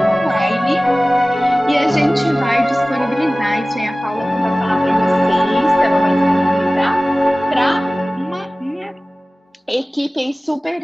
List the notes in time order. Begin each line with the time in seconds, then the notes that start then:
Already playing: C#2 C#3 F#3 B3 B4 C#5 E5
0.15 G#3
0.39 B3 F#5
0.62 C#4
0.87 C#4 G#4 B4
1.11 C#4
1.36 B3 A4
1.62 G#3
1.88 C#2 C#3 G#4 F5
2.15 G#3
2.42 B3 C#5
2.70 D4
2.98 D4 G#4 B4 G#5
3.27 D4
3.56 B3
3.87 G#3
4.16 F#1 F#2 C#4 F#4 A4 C#5 A5
4.23 F#3
4.30 A3
4.37 C#4
4.44 A4
4.51 C#5